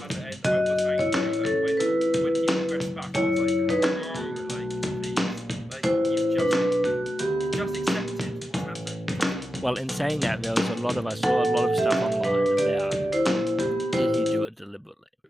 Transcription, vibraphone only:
0.44 F#4 D#5
0.98 E4 C#5
1.44 C#4 A4
1.77 E4 B4
3.14 E4 C#5
3.70 D#4 B4
3.83 B3 G#4
4.16 A3 F#4
5.83 E4 C5
6.38 D4 B4
6.85 A3 F#4
7.19 B3 G4
11.23 A4 F#5
11.78 G4 E5
12.24 D4 B4
12.57 G4 D5
13.12 E4 C5
13.59 B3 G4
13.93 E4 C5

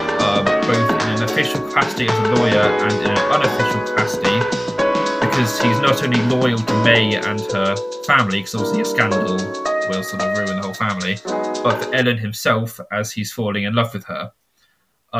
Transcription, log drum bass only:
Already playing: E2
0.20 D2
0.36 C#2
0.90 D#2
2.09 A1
2.36 B1
2.52 C#2
2.63 G#1
3.06 G#1
3.44 B1
3.98 G#1
4.25 C#2
4.52 B1
4.68 G#1
5.22 C#2
6.42 G#1
6.68 B1
6.84 C#2

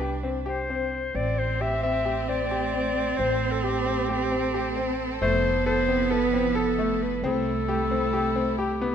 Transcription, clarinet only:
Already playing: B4
0.47 C5
1.15 D5
1.39 C5
1.61 E5
1.83 E5
2.28 D5
3.17 C5
3.52 A4
3.63 G4
5.22 C5
5.67 C5
6.11 B4
6.56 A4
7.03 B4
7.26 A4
8.58 G4

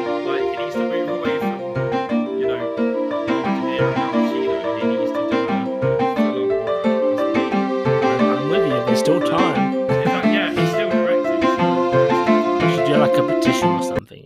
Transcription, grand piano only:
Already playing: G5
0.06 D5
0.40 F5
0.57 D5
0.74 A#4
1.08 D5
1.25 A#4
1.41 G5
1.75 A#4
1.92 G5
2.09 D5
2.43 E5
2.60 D5
2.77 A#4
3.11 D5
3.27 A#4
3.44 G5
3.78 A#4
3.96 G5
4.13 D5
4.47 E5
4.64 D5
4.81 A#4
5.15 D5
5.31 A#4
5.49 G5
5.82 A#4
5.99 G5
6.16 D5
6.50 E5
6.67 D5
6.84 A4
7.18 D5
7.35 A4
7.52 G5
7.85 A4
8.03 G5
8.19 D5
8.53 E5
8.70 D5
8.87 A4
9.21 D5
9.38 A4
9.55 G5
9.89 A4
10.07 G5
10.23 E5
10.57 F5
10.73 E5
10.91 C5
11.24 E5
11.42 C5
11.59 A5
11.93 C5
12.10 A5
12.26 E5
12.60 F5
12.78 E5
12.95 C5
13.28 E5
13.45 C5
13.62 A5

